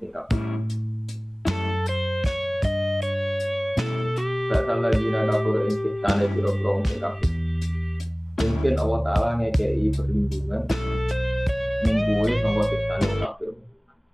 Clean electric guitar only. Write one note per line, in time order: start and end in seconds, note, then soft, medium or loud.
0.31 0.54 A2 medium
0.31 0.54 G3 medium
0.31 0.54 C#4 medium
0.31 0.55 E4 medium
1.45 1.70 A2 soft
1.45 1.70 G3 medium
1.45 1.69 C#4 soft
1.45 1.69 E4 medium
3.77 4.01 A2 soft
3.77 4.01 G3 soft
3.77 4.01 C#4 medium
3.77 4.00 E4 medium
6.08 6.32 A2 medium
6.08 6.32 G3 medium
6.08 6.31 C#4 medium
6.08 6.31 E4 medium
8.38 8.63 A2 soft
8.38 8.62 G3 medium
8.38 8.62 C#4 medium
8.38 8.62 E4 medium
10.70 10.94 A2 soft
10.70 10.94 G3 medium
10.70 10.94 C#4 medium
10.70 10.93 E4 medium
13.01 13.25 A2 medium
13.01 13.25 G3 soft
13.01 13.25 C#4 medium
13.01 13.24 E4 medium